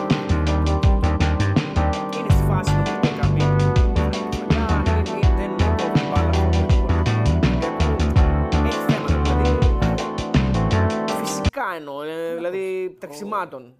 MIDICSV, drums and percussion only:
0, 0, Header, 1, 2, 480
1, 0, Start_track
1, 0, Tempo, 731707
1, 1511, Time_signature, 4, 2, 24, 8
1, 7541, End_track
2, 0, Start_track
2, 0, Title_t, "Drums"
2, 66, Note_on_c, 9, 42, 82
2, 71, Note_on_c, 9, 38, 127
2, 132, Note_off_c, 9, 42, 0
2, 136, Note_off_c, 9, 38, 0
2, 193, Note_on_c, 9, 42, 54
2, 259, Note_off_c, 9, 42, 0
2, 308, Note_on_c, 9, 42, 92
2, 373, Note_off_c, 9, 42, 0
2, 437, Note_on_c, 9, 42, 67
2, 503, Note_off_c, 9, 42, 0
2, 546, Note_on_c, 9, 42, 81
2, 549, Note_on_c, 9, 36, 123
2, 611, Note_off_c, 9, 42, 0
2, 615, Note_off_c, 9, 36, 0
2, 681, Note_on_c, 9, 42, 49
2, 747, Note_off_c, 9, 42, 0
2, 790, Note_on_c, 9, 38, 38
2, 791, Note_on_c, 9, 42, 91
2, 855, Note_off_c, 9, 38, 0
2, 857, Note_off_c, 9, 42, 0
2, 919, Note_on_c, 9, 42, 69
2, 985, Note_off_c, 9, 42, 0
2, 1027, Note_on_c, 9, 38, 113
2, 1028, Note_on_c, 9, 42, 81
2, 1093, Note_off_c, 9, 38, 0
2, 1094, Note_off_c, 9, 42, 0
2, 1155, Note_on_c, 9, 42, 54
2, 1220, Note_off_c, 9, 42, 0
2, 1268, Note_on_c, 9, 42, 82
2, 1334, Note_off_c, 9, 42, 0
2, 1395, Note_on_c, 9, 42, 60
2, 1461, Note_off_c, 9, 42, 0
2, 1507, Note_on_c, 9, 36, 116
2, 1510, Note_on_c, 9, 42, 83
2, 1573, Note_off_c, 9, 36, 0
2, 1576, Note_off_c, 9, 42, 0
2, 1752, Note_on_c, 9, 42, 83
2, 1818, Note_off_c, 9, 42, 0
2, 1877, Note_on_c, 9, 42, 72
2, 1942, Note_off_c, 9, 42, 0
2, 1991, Note_on_c, 9, 38, 121
2, 1991, Note_on_c, 9, 42, 86
2, 2056, Note_off_c, 9, 38, 0
2, 2057, Note_off_c, 9, 42, 0
2, 2120, Note_on_c, 9, 42, 55
2, 2185, Note_off_c, 9, 42, 0
2, 2231, Note_on_c, 9, 42, 82
2, 2297, Note_off_c, 9, 42, 0
2, 2358, Note_on_c, 9, 42, 64
2, 2424, Note_off_c, 9, 42, 0
2, 2465, Note_on_c, 9, 42, 80
2, 2467, Note_on_c, 9, 36, 117
2, 2531, Note_off_c, 9, 42, 0
2, 2533, Note_off_c, 9, 36, 0
2, 2598, Note_on_c, 9, 42, 51
2, 2664, Note_off_c, 9, 42, 0
2, 2709, Note_on_c, 9, 42, 82
2, 2775, Note_off_c, 9, 42, 0
2, 2836, Note_on_c, 9, 42, 59
2, 2902, Note_off_c, 9, 42, 0
2, 2953, Note_on_c, 9, 38, 126
2, 2955, Note_on_c, 9, 42, 78
2, 3019, Note_off_c, 9, 38, 0
2, 3020, Note_off_c, 9, 42, 0
2, 3074, Note_on_c, 9, 42, 55
2, 3140, Note_off_c, 9, 42, 0
2, 3187, Note_on_c, 9, 42, 78
2, 3253, Note_off_c, 9, 42, 0
2, 3318, Note_on_c, 9, 42, 65
2, 3383, Note_off_c, 9, 42, 0
2, 3429, Note_on_c, 9, 36, 114
2, 3429, Note_on_c, 9, 42, 85
2, 3495, Note_off_c, 9, 36, 0
2, 3495, Note_off_c, 9, 42, 0
2, 3668, Note_on_c, 9, 42, 81
2, 3734, Note_off_c, 9, 42, 0
2, 3796, Note_on_c, 9, 42, 70
2, 3861, Note_off_c, 9, 42, 0
2, 3905, Note_on_c, 9, 38, 117
2, 3913, Note_on_c, 9, 42, 79
2, 3971, Note_off_c, 9, 38, 0
2, 3978, Note_off_c, 9, 42, 0
2, 4038, Note_on_c, 9, 42, 49
2, 4103, Note_off_c, 9, 42, 0
2, 4155, Note_on_c, 9, 42, 85
2, 4220, Note_off_c, 9, 42, 0
2, 4283, Note_on_c, 9, 42, 70
2, 4349, Note_off_c, 9, 42, 0
2, 4391, Note_on_c, 9, 36, 115
2, 4396, Note_on_c, 9, 42, 80
2, 4456, Note_off_c, 9, 36, 0
2, 4461, Note_off_c, 9, 42, 0
2, 4520, Note_on_c, 9, 42, 48
2, 4585, Note_off_c, 9, 42, 0
2, 4629, Note_on_c, 9, 42, 81
2, 4695, Note_off_c, 9, 42, 0
2, 4759, Note_on_c, 9, 42, 70
2, 4825, Note_off_c, 9, 42, 0
2, 4872, Note_on_c, 9, 38, 123
2, 4874, Note_on_c, 9, 42, 80
2, 4938, Note_off_c, 9, 38, 0
2, 4940, Note_off_c, 9, 42, 0
2, 5000, Note_on_c, 9, 42, 58
2, 5065, Note_off_c, 9, 42, 0
2, 5117, Note_on_c, 9, 42, 90
2, 5182, Note_off_c, 9, 42, 0
2, 5245, Note_on_c, 9, 42, 60
2, 5310, Note_off_c, 9, 42, 0
2, 5352, Note_on_c, 9, 36, 109
2, 5355, Note_on_c, 9, 42, 85
2, 5417, Note_off_c, 9, 36, 0
2, 5420, Note_off_c, 9, 42, 0
2, 5590, Note_on_c, 9, 42, 78
2, 5656, Note_off_c, 9, 42, 0
2, 5718, Note_on_c, 9, 42, 68
2, 5783, Note_off_c, 9, 42, 0
2, 5832, Note_on_c, 9, 38, 121
2, 5834, Note_on_c, 9, 42, 86
2, 5898, Note_off_c, 9, 38, 0
2, 5900, Note_off_c, 9, 42, 0
2, 5958, Note_on_c, 9, 42, 52
2, 6023, Note_off_c, 9, 42, 0
2, 6071, Note_on_c, 9, 42, 92
2, 6136, Note_off_c, 9, 42, 0
2, 6200, Note_on_c, 9, 42, 70
2, 6265, Note_off_c, 9, 42, 0
2, 6312, Note_on_c, 9, 36, 112
2, 6312, Note_on_c, 9, 42, 84
2, 6377, Note_off_c, 9, 36, 0
2, 6378, Note_off_c, 9, 42, 0
2, 6444, Note_on_c, 9, 42, 55
2, 6510, Note_off_c, 9, 42, 0
2, 6550, Note_on_c, 9, 42, 94
2, 6615, Note_off_c, 9, 42, 0
2, 6680, Note_on_c, 9, 42, 62
2, 6746, Note_off_c, 9, 42, 0
2, 6786, Note_on_c, 9, 42, 92
2, 6788, Note_on_c, 9, 38, 121
2, 6851, Note_off_c, 9, 42, 0
2, 6853, Note_off_c, 9, 38, 0
2, 6917, Note_on_c, 9, 42, 55
2, 6982, Note_off_c, 9, 42, 0
2, 7025, Note_on_c, 9, 42, 87
2, 7091, Note_off_c, 9, 42, 0
2, 7151, Note_on_c, 9, 42, 60
2, 7217, Note_off_c, 9, 42, 0
2, 7270, Note_on_c, 9, 42, 92
2, 7336, Note_off_c, 9, 42, 0
2, 7395, Note_on_c, 9, 42, 56
2, 7460, Note_off_c, 9, 42, 0
2, 7509, Note_on_c, 9, 42, 90
2, 7541, Note_off_c, 9, 42, 0
2, 7541, End_track
0, 0, End_of_file